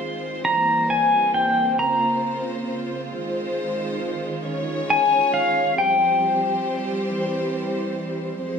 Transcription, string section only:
0, 0, Header, 1, 2, 480
1, 0, Start_track
1, 0, Tempo, 888889
1, 236, Time_signature, 6, 3, 24, 8
1, 4636, End_track
2, 0, Start_track
2, 0, Title_t, "String section"
2, 0, Program_c, 0, 48
2, 0, Note_on_c, 0, 51, 54
2, 0, Note_on_c, 0, 56, 54
2, 0, Note_on_c, 0, 60, 52
2, 0, Note_on_c, 0, 65, 53
2, 0, Note_on_c, 0, 72, 63
2, 224, Note_off_c, 0, 51, 0
2, 229, Note_off_c, 0, 56, 0
2, 229, Note_off_c, 0, 65, 0
2, 236, Note_on_c, 0, 52, 67
2, 237, Note_on_c, 0, 58, 57
2, 239, Note_on_c, 0, 55, 57
2, 935, Note_off_c, 0, 72, 0
2, 948, Note_off_c, 0, 52, 0
2, 949, Note_off_c, 0, 55, 0
2, 964, Note_on_c, 0, 65, 57
2, 964, Note_on_c, 0, 72, 68
2, 966, Note_on_c, 0, 49, 60
2, 1660, Note_off_c, 0, 58, 0
2, 1671, Note_off_c, 0, 72, 0
2, 1672, Note_off_c, 0, 49, 0
2, 1678, Note_on_c, 0, 51, 69
2, 1679, Note_on_c, 0, 72, 79
2, 1680, Note_on_c, 0, 56, 60
2, 2372, Note_off_c, 0, 60, 0
2, 2386, Note_off_c, 0, 56, 0
2, 2389, Note_off_c, 0, 72, 0
2, 2389, Note_on_c, 0, 61, 54
2, 2391, Note_on_c, 0, 73, 73
2, 2393, Note_on_c, 0, 56, 58
2, 3096, Note_off_c, 0, 65, 0
2, 3101, Note_off_c, 0, 51, 0
2, 3104, Note_off_c, 0, 61, 0
2, 3104, Note_off_c, 0, 73, 0
2, 3105, Note_off_c, 0, 56, 0
2, 3111, Note_on_c, 0, 53, 70
2, 3111, Note_on_c, 0, 67, 61
2, 3113, Note_on_c, 0, 55, 69
2, 3113, Note_on_c, 0, 60, 61
2, 3113, Note_on_c, 0, 72, 77
2, 3825, Note_off_c, 0, 53, 0
2, 3830, Note_on_c, 0, 52, 65
2, 4538, Note_off_c, 0, 67, 0
2, 4539, Note_off_c, 0, 55, 0
2, 4539, Note_off_c, 0, 72, 0
2, 4540, Note_off_c, 0, 60, 0
2, 4545, Note_off_c, 0, 52, 0
2, 4550, Note_on_c, 0, 53, 73
2, 4550, Note_on_c, 0, 60, 62
2, 4551, Note_on_c, 0, 56, 65
2, 4554, Note_on_c, 0, 72, 85
2, 4636, Note_off_c, 0, 53, 0
2, 4636, Note_off_c, 0, 56, 0
2, 4636, Note_off_c, 0, 60, 0
2, 4636, Note_off_c, 0, 72, 0
2, 4636, End_track
0, 0, End_of_file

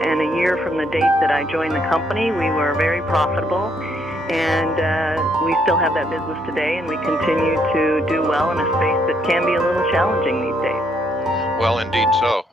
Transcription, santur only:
0, 0, Header, 1, 2, 480
1, 0, Start_track
1, 0, Tempo, 689655
1, 2156, Time_signature, 5, 2, 24, 8
1, 4544, Tempo, 674916
1, 8667, End_track
2, 0, Start_track
2, 0, Title_t, "Santur"
2, 0, Program_c, 0, 15
2, 0, Note_on_c, 0, 70, 81
2, 0, Note_on_c, 0, 74, 86
2, 0, Note_on_c, 0, 77, 75
2, 27, Note_on_c, 0, 72, 48
2, 61, Note_off_c, 0, 72, 0
2, 63, Note_on_c, 0, 72, 49
2, 113, Note_off_c, 0, 72, 0
2, 116, Note_on_c, 0, 72, 45
2, 162, Note_off_c, 0, 72, 0
2, 165, Note_on_c, 0, 72, 41
2, 218, Note_off_c, 0, 72, 0
2, 221, Note_on_c, 0, 72, 41
2, 267, Note_off_c, 0, 72, 0
2, 270, Note_on_c, 0, 72, 52
2, 305, Note_off_c, 0, 77, 0
2, 324, Note_off_c, 0, 72, 0
2, 327, Note_on_c, 0, 72, 43
2, 369, Note_off_c, 0, 72, 0
2, 371, Note_on_c, 0, 72, 47
2, 703, Note_on_c, 0, 79, 101
2, 940, Note_off_c, 0, 74, 0
2, 1185, Note_on_c, 0, 77, 92
2, 1698, Note_off_c, 0, 70, 0
2, 1908, Note_on_c, 0, 74, 78
2, 2143, Note_off_c, 0, 79, 0
2, 2154, Note_off_c, 0, 72, 0
2, 2157, Note_on_c, 0, 72, 68
2, 2730, Note_off_c, 0, 77, 0
2, 3600, Note_on_c, 0, 84, 91
2, 3620, Note_off_c, 0, 74, 0
2, 3718, Note_on_c, 0, 82, 86
2, 3841, Note_on_c, 0, 81, 97
2, 3882, Note_off_c, 0, 82, 0
2, 3966, Note_on_c, 0, 82, 86
2, 3994, Note_off_c, 0, 72, 0
2, 4008, Note_off_c, 0, 81, 0
2, 4078, Note_on_c, 0, 81, 86
2, 4120, Note_off_c, 0, 82, 0
2, 4197, Note_on_c, 0, 77, 66
2, 4795, Note_on_c, 0, 75, 91
2, 4817, Note_off_c, 0, 84, 0
2, 4911, Note_on_c, 0, 74, 81
2, 4954, Note_off_c, 0, 75, 0
2, 5037, Note_on_c, 0, 72, 83
2, 5154, Note_on_c, 0, 70, 67
2, 5197, Note_off_c, 0, 81, 0
2, 5279, Note_off_c, 0, 72, 0
2, 5282, Note_on_c, 0, 72, 72
2, 5656, Note_on_c, 0, 75, 97
2, 5699, Note_off_c, 0, 74, 0
2, 5763, Note_on_c, 0, 74, 82
2, 5769, Note_off_c, 0, 77, 0
2, 5806, Note_off_c, 0, 75, 0
2, 5872, Note_off_c, 0, 72, 0
2, 5875, Note_on_c, 0, 72, 88
2, 5991, Note_off_c, 0, 70, 0
2, 5994, Note_on_c, 0, 70, 78
2, 6105, Note_off_c, 0, 72, 0
2, 6108, Note_on_c, 0, 72, 69
2, 6474, Note_on_c, 0, 75, 95
2, 6517, Note_off_c, 0, 74, 0
2, 6605, Note_on_c, 0, 74, 90
2, 6648, Note_off_c, 0, 75, 0
2, 6725, Note_off_c, 0, 72, 0
2, 6728, Note_on_c, 0, 72, 96
2, 6851, Note_off_c, 0, 70, 0
2, 6854, Note_on_c, 0, 70, 76
2, 6974, Note_off_c, 0, 72, 0
2, 6976, Note_on_c, 0, 72, 74
2, 7908, Note_on_c, 0, 82, 95
2, 8354, Note_off_c, 0, 74, 0
2, 8384, Note_on_c, 0, 81, 86
2, 8427, Note_off_c, 0, 70, 0
2, 8427, Note_off_c, 0, 82, 0
2, 8430, Note_off_c, 0, 81, 0
2, 8432, Note_on_c, 0, 81, 57
2, 8484, Note_off_c, 0, 81, 0
2, 8487, Note_on_c, 0, 81, 64
2, 8538, Note_off_c, 0, 81, 0
2, 8541, Note_on_c, 0, 81, 54
2, 8585, Note_off_c, 0, 81, 0
2, 8588, Note_on_c, 0, 81, 65
2, 8638, Note_off_c, 0, 81, 0
2, 8641, Note_on_c, 0, 81, 56
2, 8667, Note_off_c, 0, 72, 0
2, 8667, Note_off_c, 0, 81, 0
2, 8667, End_track
0, 0, End_of_file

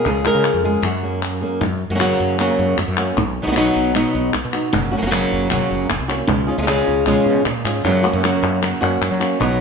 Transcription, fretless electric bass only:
0, 0, Header, 1, 2, 480
1, 0, Start_track
1, 0, Key_signature, 6, "major"
1, 0, Tempo, 389610
1, 70, Time_signature, 4, 2, 24, 8
1, 11836, End_track
2, 0, Start_track
2, 0, Title_t, "Fretless electric bass"
2, 0, Program_c, 0, 35
2, 69, Note_on_c, 0, 37, 89
2, 340, Note_off_c, 0, 37, 0
2, 429, Note_on_c, 0, 49, 85
2, 610, Note_off_c, 0, 49, 0
2, 664, Note_on_c, 0, 41, 78
2, 937, Note_off_c, 0, 41, 0
2, 1015, Note_on_c, 0, 42, 104
2, 1742, Note_off_c, 0, 42, 0
2, 1990, Note_on_c, 0, 42, 91
2, 2261, Note_off_c, 0, 42, 0
2, 2341, Note_on_c, 0, 42, 87
2, 2615, Note_off_c, 0, 42, 0
2, 2711, Note_on_c, 0, 42, 84
2, 3071, Note_off_c, 0, 42, 0
2, 3188, Note_on_c, 0, 42, 85
2, 3369, Note_off_c, 0, 42, 0
2, 3426, Note_on_c, 0, 42, 87
2, 3518, Note_off_c, 0, 42, 0
2, 3547, Note_on_c, 0, 42, 87
2, 3818, Note_off_c, 0, 42, 0
2, 3905, Note_on_c, 0, 35, 98
2, 4177, Note_off_c, 0, 35, 0
2, 4270, Note_on_c, 0, 35, 93
2, 4540, Note_off_c, 0, 35, 0
2, 4632, Note_on_c, 0, 35, 85
2, 4991, Note_off_c, 0, 35, 0
2, 5110, Note_on_c, 0, 35, 87
2, 5290, Note_off_c, 0, 35, 0
2, 5357, Note_on_c, 0, 35, 86
2, 5444, Note_off_c, 0, 35, 0
2, 5478, Note_on_c, 0, 47, 88
2, 5745, Note_off_c, 0, 47, 0
2, 5836, Note_on_c, 0, 30, 98
2, 6103, Note_off_c, 0, 30, 0
2, 6191, Note_on_c, 0, 30, 91
2, 6460, Note_off_c, 0, 30, 0
2, 6552, Note_on_c, 0, 30, 86
2, 6911, Note_off_c, 0, 30, 0
2, 7029, Note_on_c, 0, 30, 89
2, 7209, Note_off_c, 0, 30, 0
2, 7271, Note_on_c, 0, 30, 90
2, 7360, Note_off_c, 0, 30, 0
2, 7384, Note_on_c, 0, 36, 87
2, 7656, Note_off_c, 0, 36, 0
2, 7743, Note_on_c, 0, 37, 96
2, 8015, Note_off_c, 0, 37, 0
2, 8108, Note_on_c, 0, 37, 99
2, 8379, Note_off_c, 0, 37, 0
2, 8474, Note_on_c, 0, 37, 91
2, 8832, Note_off_c, 0, 37, 0
2, 8945, Note_on_c, 0, 47, 82
2, 9163, Note_off_c, 0, 47, 0
2, 9187, Note_on_c, 0, 46, 82
2, 9404, Note_off_c, 0, 46, 0
2, 9421, Note_on_c, 0, 44, 81
2, 9641, Note_off_c, 0, 44, 0
2, 9667, Note_on_c, 0, 42, 97
2, 9938, Note_off_c, 0, 42, 0
2, 10019, Note_on_c, 0, 42, 98
2, 10293, Note_off_c, 0, 42, 0
2, 10382, Note_on_c, 0, 42, 100
2, 10745, Note_off_c, 0, 42, 0
2, 10865, Note_on_c, 0, 42, 92
2, 11046, Note_off_c, 0, 42, 0
2, 11105, Note_on_c, 0, 42, 90
2, 11197, Note_off_c, 0, 42, 0
2, 11225, Note_on_c, 0, 54, 92
2, 11496, Note_off_c, 0, 54, 0
2, 11593, Note_on_c, 0, 35, 102
2, 11836, Note_off_c, 0, 35, 0
2, 11836, End_track
0, 0, End_of_file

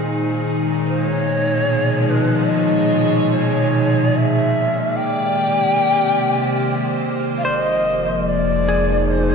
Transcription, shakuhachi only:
0, 0, Header, 1, 2, 480
1, 0, Start_track
1, 0, Tempo, 821918
1, 515, Time_signature, 4, 2, 24, 8
1, 5459, End_track
2, 0, Start_track
2, 0, Title_t, "Shakuhachi"
2, 0, Program_c, 0, 77
2, 509, Note_on_c, 0, 72, 88
2, 603, Note_off_c, 0, 72, 0
2, 603, Note_on_c, 0, 73, 88
2, 1224, Note_on_c, 0, 71, 72
2, 1233, Note_off_c, 0, 73, 0
2, 1459, Note_on_c, 0, 75, 91
2, 1467, Note_off_c, 0, 71, 0
2, 1944, Note_on_c, 0, 73, 83
2, 1953, Note_off_c, 0, 75, 0
2, 2431, Note_on_c, 0, 76, 101
2, 2439, Note_off_c, 0, 73, 0
2, 2901, Note_on_c, 0, 79, 106
2, 2910, Note_off_c, 0, 76, 0
2, 4108, Note_off_c, 0, 79, 0
2, 4309, Note_on_c, 0, 77, 79
2, 4345, Note_on_c, 0, 74, 108
2, 4353, Note_off_c, 0, 77, 0
2, 4421, Note_off_c, 0, 74, 0
2, 4421, Note_on_c, 0, 75, 108
2, 4834, Note_on_c, 0, 74, 102
2, 4842, Note_off_c, 0, 75, 0
2, 5317, Note_on_c, 0, 72, 93
2, 5326, Note_off_c, 0, 74, 0
2, 5459, Note_off_c, 0, 72, 0
2, 5459, End_track
0, 0, End_of_file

